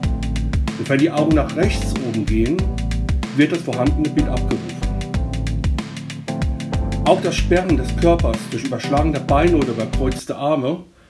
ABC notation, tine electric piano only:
X:1
M:4/4
L:1/16
Q:"Swing 16ths" 1/4=94
K:Am
V:1 name="Tine electric piano" clef=bass
[A,,D,F,A,C]6 z [A,,D,F,A,C]3 [A,,D,F,A,C]4 z2 | [C,E,G,B,]6 z [C,E,G,B,]3 [C,E,G,B,]4 [C,E,G,B,]2 | [A,,D,F,A,C]6 z [A,,D,F,A,C]3 [A,,D,F,A,C]4 z2 | [C,E,G,B,]6 z [C,E,G,B,]3 [C,E,G,B,]4 [C,E,G,B,]2 |]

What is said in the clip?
Sofern die Augen nach rechts oben gehen, wird das vorhandene Bild abgerufen. Auch das Sperren des Körpers durch Überschlagen der Beine oder überkreuzte Arme